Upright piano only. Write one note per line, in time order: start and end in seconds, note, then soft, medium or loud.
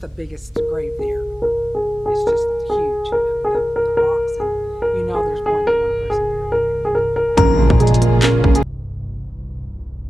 0.56 0.97 A#4 loud
0.99 1.39 G#4 medium
1.42 1.72 A#4 medium
1.74 2.04 G#4 medium
2.06 2.24 G#4 medium
2.27 2.67 A#4 loud
2.69 3.09 G#4 medium
3.12 3.43 A#4 medium
3.44 3.53 G#4 medium
3.55 3.73 A#4 medium
3.76 3.94 A#4 medium
3.97 4.37 A#4 loud
4.40 4.80 G#4 medium
4.82 5.13 A#4 medium
5.15 5.44 G#4 medium
5.46 5.64 G#4 medium
5.67 6.07 A#4 loud
6.10 6.50 G#4 medium
6.52 6.83 A#4 medium
6.85 6.93 G#4 medium
6.95 7.13 A#4 medium
7.16 7.34 A#4 medium
7.37 7.77 A#4 loud
7.80 8.20 G#4 medium
8.23 8.53 A#4 medium
8.55 8.63 G#4 medium